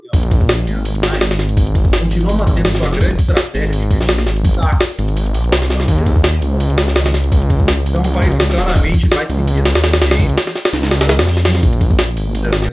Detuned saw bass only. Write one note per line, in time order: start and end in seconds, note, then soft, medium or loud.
0.13 0.66 A#1 loud
0.67 2.10 G#1 loud
2.11 2.84 G#1 medium
2.83 3.18 F1 loud
3.55 3.99 G#1 medium
4.00 4.28 A#1 medium
4.26 4.61 G#1 medium
4.99 5.36 G#1 medium
5.34 5.51 A#1 loud
5.52 5.87 C2 medium
5.88 6.41 D#2 loud
6.42 7.85 C#2 medium
7.86 8.59 C#2 medium
8.58 8.92 D#1 loud
9.30 9.74 C#2 medium
9.75 10.03 D#2 medium
10.01 10.36 C#2 loud
10.73 11.20 C#2 medium
11.19 11.62 F2 medium
11.63 12.16 A#1 loud
12.17 12.69 G#1 loud